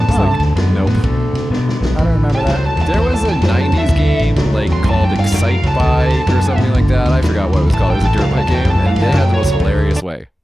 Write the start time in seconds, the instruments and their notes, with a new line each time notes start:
Already playing: lead electric guitar A5
0.08 fingered electric bass G2, clean electric guitar D3 A3, kick, snare, ride
0.39 fingered electric bass D2, snare, ride
0.55 fingered electric bass F#2, clean electric guitar D3 B3, snare, ride
0.85 fingered electric bass A2, clean electric guitar D3 B3, reed electric piano F#3 A3 C4 D4 E4, snare, ride
1.04 fingered electric bass B2, clean electric guitar D3 A3, kick, ride
1.33 fingered electric bass C3, snare, ride
1.50 fingered electric bass B2, clean electric guitar D3 B3, snare
1.69 snare
1.81 fingered electric bass B1, clean electric guitar D3 B3
1.85 snare
1.99 fingered electric bass A1, clean electric guitar A2 E3, kick, ride
2.29 snare, ride
2.35 lead electric guitar A5
2.45 fingered electric bass C#2, clean electric guitar A2 F#3, snare, ride
2.51 lead electric guitar C5
2.66 lead electric guitar A5
2.76 fingered electric bass E2, clean electric guitar A2 F#3, snare, ride
2.82 lead electric guitar A5
2.93 fingered electric bass E2, clean electric guitar A2 E3, kick, snare, ride
2.99 lead electric guitar C5
3.14 lead electric guitar A5
3.23 fingered electric bass E2, snare, ride
3.29 lead electric guitar A5
3.40 fingered electric bass F#2, clean electric guitar A2 F#3, reed electric piano G3 A3 B3 C#4 E4, snare, ride
3.45 lead electric guitar C5
3.60 lead electric guitar A5
3.72 fingered electric bass E2, clean electric guitar A2 F#3, snare, ride
3.78 lead electric guitar E5
3.89 fingered electric bass D2, clean electric guitar A2 E3, kick, snare, ride
4.19 fingered electric bass A1, snare, ride
4.36 fingered electric bass C#2, clean electric guitar A2 F#3, snare, ride
4.66 fingered electric bass E2, clean electric guitar A2 F#3, reed electric piano G3 A3 B3 C#4 E4, snare, ride
4.73 lead electric guitar C6
4.84 fingered electric bass F#2, clean electric guitar A2 E3, kick, ride
4.89 lead electric guitar A5
5.05 lead electric guitar G5
5.15 fingered electric bass G2, snare, ride
5.20 lead electric guitar F5
5.31 fingered electric bass F#2, clean electric guitar A2 F#3, lead electric guitar G5, snare, ride
5.51 lead electric guitar F5
5.62 fingered electric bass C#2, clean electric guitar A2 F#3, snare, ride
5.68 lead electric guitar A5
5.80 fingered electric bass D2, clean electric guitar D3 A3, kick, snare, ride
6.10 snare, ride
6.26 fingered electric bass F#2, clean electric guitar D3 B3, snare, ride
6.57 fingered electric bass A2, clean electric guitar D3 B3, reed electric piano G3 A3 B3 D4 F4, snare, ride
6.75 fingered electric bass G1, clean electric guitar G2 D3, kick, ride
7.05 fingered electric bass D2, snare, ride
7.22 fingered electric bass E2, clean electric guitar G2 E3, snare, ride
7.52 fingered electric bass D2, clean electric guitar G2 E3, snare, ride
7.70 fingered electric bass A1, clean electric guitar A2 E3, kick, snare, ride
7.74 lead electric guitar A5
7.90 lead electric guitar G5
8.00 fingered electric bass A1, snare, ride
8.05 lead electric guitar A5
8.17 fingered electric bass C#2, clean electric guitar A2 F#3, snare, ride
8.22 lead electric guitar F5
8.38 lead electric guitar A5
8.47 fingered electric bass E2, clean electric guitar A2 F#3, snare, ride
8.55 lead electric guitar G5
8.65 fingered electric bass F#2, clean electric guitar A2 E3, kick, snare, ride
8.70 lead electric guitar A5
8.86 lead electric guitar F5
8.95 fingered electric bass G2, snare, ride
9.02 lead electric guitar A5
9.12 fingered electric bass F#2, clean electric guitar A2 F#3, snare, ride
9.18 lead electric guitar G5
9.34 lead electric guitar C#5
9.43 fingered electric bass C#2, clean electric guitar A2 F#3, snare, ride
9.60 fingered electric bass D2, clean electric guitar D3 A3, kick, ride
9.91 snare, ride
9.96 lead electric guitar D4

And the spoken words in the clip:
It's Oh. like nope. I don't remember that. There was a 90s game like called Excitebike or something like that. I forgot what it was called. It was a dirt bike game and they had the most hilarious way